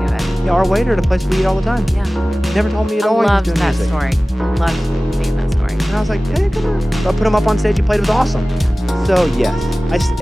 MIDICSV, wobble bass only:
0, 0, Header, 1, 2, 480
1, 0, Start_track
1, 0, Key_signature, -6, "minor"
1, 0, Tempo, 560748
1, 1606, Time_signature, 4, 2, 24, 8
1, 8738, End_track
2, 0, Start_track
2, 0, Title_t, "Wobble bass"
2, 0, Program_c, 0, 39
2, 0, Note_on_c, 0, 34, 94
2, 150, Note_off_c, 0, 34, 0
2, 167, Note_on_c, 0, 27, 92
2, 528, Note_off_c, 0, 27, 0
2, 552, Note_on_c, 0, 27, 97
2, 1008, Note_off_c, 0, 27, 0
2, 1031, Note_on_c, 0, 30, 98
2, 1351, Note_off_c, 0, 30, 0
2, 1365, Note_on_c, 0, 27, 94
2, 1590, Note_off_c, 0, 27, 0
2, 1609, Note_on_c, 0, 27, 96
2, 1729, Note_off_c, 0, 27, 0
2, 1751, Note_on_c, 0, 37, 92
2, 2447, Note_off_c, 0, 37, 0
2, 2952, Note_on_c, 0, 34, 96
2, 3408, Note_off_c, 0, 34, 0
2, 3432, Note_on_c, 0, 34, 89
2, 3511, Note_off_c, 0, 34, 0
2, 3527, Note_on_c, 0, 29, 98
2, 3648, Note_off_c, 0, 29, 0
2, 3672, Note_on_c, 0, 35, 95
2, 3991, Note_off_c, 0, 35, 0
2, 4005, Note_on_c, 0, 29, 94
2, 4367, Note_off_c, 0, 29, 0
2, 4390, Note_on_c, 0, 29, 95
2, 4847, Note_off_c, 0, 29, 0
2, 4870, Note_on_c, 0, 32, 91
2, 5191, Note_off_c, 0, 32, 0
2, 5206, Note_on_c, 0, 29, 96
2, 5431, Note_off_c, 0, 29, 0
2, 5447, Note_on_c, 0, 29, 95
2, 5568, Note_off_c, 0, 29, 0
2, 5589, Note_on_c, 0, 27, 95
2, 6286, Note_off_c, 0, 27, 0
2, 6311, Note_on_c, 0, 32, 96
2, 6631, Note_off_c, 0, 32, 0
2, 6647, Note_on_c, 0, 29, 95
2, 7351, Note_off_c, 0, 29, 0
2, 7368, Note_on_c, 0, 27, 95
2, 7488, Note_off_c, 0, 27, 0
2, 7513, Note_on_c, 0, 34, 95
2, 7832, Note_off_c, 0, 34, 0
2, 7846, Note_on_c, 0, 27, 90
2, 8207, Note_off_c, 0, 27, 0
2, 8232, Note_on_c, 0, 27, 94
2, 8688, Note_off_c, 0, 27, 0
2, 8712, Note_on_c, 0, 30, 98
2, 8738, Note_off_c, 0, 30, 0
2, 8738, End_track
0, 0, End_of_file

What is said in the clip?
do it. Yeah, our waiter at a place we eat all the time Yeah. never told me at I all he was loved doing that music. story. I loved seeing that story. And I was like, hey, come on. So I put him up on stage. He played. It was awesome. Yeah. So yes, I,